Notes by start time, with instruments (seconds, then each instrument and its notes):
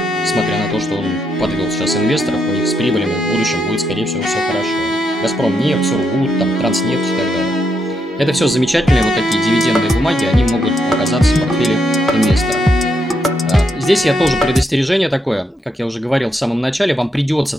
Already playing: string machine E3 B3 C#4 G#4 A#4, cello F#4
0.40 string machine F#4
0.73 cello D#4
1.02 cello C#4
1.31 cello D#4
1.89 cello E4
2.18 cello D#4
3.05 cello G#4
4.22 string machine F#3, cello F#4
4.51 cello E4
4.80 string machine C#4
5.39 cello C#4
5.95 string machine A#4
6.26 cello D#4
6.55 cello E4
8.88 string machine E3, cello F#4, kick
9.03 cross-stick, closed hi-hat
9.17 cello E4, string machine F#4
9.32 string machine B3, closed hi-hat
9.61 closed hi-hat
9.75 snare
9.90 kick, cross-stick, closed hi-hat, shaker
10.04 cello C#4
10.19 closed hi-hat
10.34 cello B3, kick
10.48 closed hi-hat
10.63 cello C#4, cross-stick
10.77 closed hi-hat
10.92 snare
11.06 closed hi-hat
11.21 cello D#4, kick
11.36 closed hi-hat, high tom
11.50 cello C#4, cross-stick
11.65 closed hi-hat
11.94 closed hi-hat
12.08 snare
12.23 cross-stick, closed hi-hat, shaker
12.30 kick
12.38 cello F#4
12.52 closed hi-hat
12.67 kick
12.81 closed hi-hat
13.10 cross-stick, closed hi-hat
13.25 snare, shaker
13.40 closed hi-hat
13.49 closed hi-hat
13.54 string machine F#3, cello G#4, kick
13.59 closed hi-hat
13.69 closed hi-hat
13.75 string machine A#4
13.83 cello F#4, cross-stick
13.98 closed hi-hat
14.11 string machine C#4
14.27 closed hi-hat
14.41 snare
14.56 kick, closed hi-hat, shaker